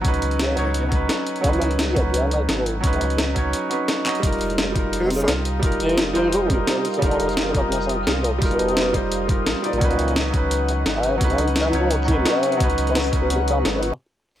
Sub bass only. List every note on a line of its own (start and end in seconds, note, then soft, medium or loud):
0.05 0.20 C#2 loud
0.22 0.56 C#2 medium
0.57 1.08 C#2 medium
1.44 1.60 C#2 loud
1.62 1.95 C#2 medium
1.97 2.48 C#2 medium
2.49 2.82 G#1 medium
2.84 3.00 C#2 medium
3.01 3.35 C#2 medium
3.36 3.54 C#2 medium
4.23 4.39 F1 medium
4.41 4.74 F1 medium
4.75 5.27 F1 medium
5.28 5.61 C2 medium
5.63 5.79 F1 medium
5.80 6.14 F1 medium
6.15 6.66 F1 medium
7.02 7.18 F1 loud
7.20 7.53 F1 medium
7.55 8.06 F1 medium
8.07 8.41 C2 medium
8.42 8.58 F1 loud
8.59 8.93 F1 medium
8.94 9.48 F1 medium
9.46 9.55 A#1 medium
9.73 9.81 A#1 medium
9.81 9.97 C#2 loud
9.99 10.32 C#2 medium
10.34 10.85 C#2 medium
10.86 11.20 G#1 medium
11.21 11.37 C#2 loud
11.38 11.72 C#2 medium
11.73 12.24 C#2 medium
12.60 12.76 C#2 loud
12.78 13.12 C#2 medium
13.13 13.64 C#2 medium
13.65 13.94 G#1 medium